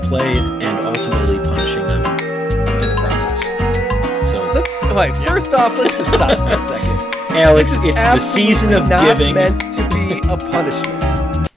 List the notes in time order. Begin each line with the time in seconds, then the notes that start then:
Already playing: F3 B3 C#4 D#4 G#4 F5 D#6
0.02 F2, shaker
0.19 E3 A#3 C#4 D#4 A#4, low woodblock, shaker
0.33 D#2 E4 C#5 G5 E6, kick, shaker
0.63 D#3 E3 A#3 C#4 G4, shaker
0.82 shaker
0.95 G4, finger snap, shaker
1.11 C#2 E3 A#3 C#4 D#4 G4, low woodblock
1.26 kick, shaker
1.43 D#2, shaker
1.55 E3 A#3 C#4 D#4 G4 A#4, kick, shaker
1.88 A#1, shaker
2.04 E3 A#3 C#4 D#4 G4, low woodblock, shaker
2.19 A#4, finger snap, shaker
2.49 G#1, shaker
2.66 F#3 A#3 B3 D#4 A#4, shaker
2.80 G#4 F#5 G#5 A#5, shaker
2.97 low woodblock
3.10 F#3 A#3 B3 D#4 G#4, shaker
3.29 kick, shaker
3.42 A#4, finger snap, shaker
3.59 F#1 F#3 A#3 B3 D#4 G#4
3.74 B4, shaker
3.90 G#1, low woodblock, shaker
4.03 F3 B3 C#4 D#4 B4 F5 A#5 D#6, shaker
4.21 C#2
4.35 shaker
4.52 kick, shaker
4.65 finger snap, shaker
4.82 C#2 F3 B3 C#4 D#4 A#4, kick, low woodblock
4.97 shaker
5.15 shaker
5.27 B1 D#4 C#5 A#5 D#6, kick, closed hi-hat, low woodblock, shaker
5.45 closed hi-hat
5.57 F#3 B3 C#4 D#4 A#4, shaker
5.76 closed hi-hat, shaker
5.89 C#4, finger snap, closed hi-hat, shaker
6.06 F#1 F#3 B3 C#4 D#4 A#4, closed hi-hat
6.20 B3, kick, low woodblock, shaker
6.38 B1, shaker
6.51 F#3 B3 C#4 D#4 B4, kick, closed hi-hat, shaker
6.68 closed hi-hat
6.82 F#1 A#3, shaker
6.99 closed hi-hat, shaker
7.13 finger snap, closed hi-hat, low woodblock, shaker
7.29 F#3 B3 C#4 D#4 A#4, closed hi-hat
7.44 C#2 D#4, shaker
7.61 closed hi-hat, shaker
7.74 B3 C#4 F5 D#6, closed hi-hat, shaker
7.92 closed hi-hat
8.04 F3 B3 C#4 D#4 G#4, low woodblock, shaker
8.23 closed hi-hat, shaker
8.36 B3, finger snap, closed hi-hat, shaker
8.53 B1 F3 B3 C#4 D#4 G#4, closed hi-hat
8.68 G#3, shaker
8.85 C#2, shaker
8.98 F3 B3 C#4 D#4 A#4, closed hi-hat, low woodblock, shaker
9.16 C#2, closed hi-hat
9.30 D#4, shaker
9.47 kick, closed hi-hat, shaker
9.60 finger snap, closed hi-hat, shaker
9.77 F3 B3 C#4 D#4 G#4, kick, closed hi-hat
9.91 F2 C#4, low woodblock, shaker
10.09 closed hi-hat, shaker
10.22 D#2 E4 C#5 G5 E6, kick, closed hi-hat, shaker
10.40 closed hi-hat
10.52 E3 A#3 C#4 G4 D#5, shaker
10.71 closed hi-hat, shaker
10.84 D#4, finger snap, closed hi-hat, low woodblock, shaker
11.01 C#2 E3 A#3 C#4 G4 D#5, closed hi-hat
11.15 C#4, kick, shaker
11.33 D#2, shaker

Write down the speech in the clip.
play and ultimately punishing them in the process. So, Let's all right. First off, let's just stop for a second. Alex, This is it's the season of not giving, meant to be a punishment.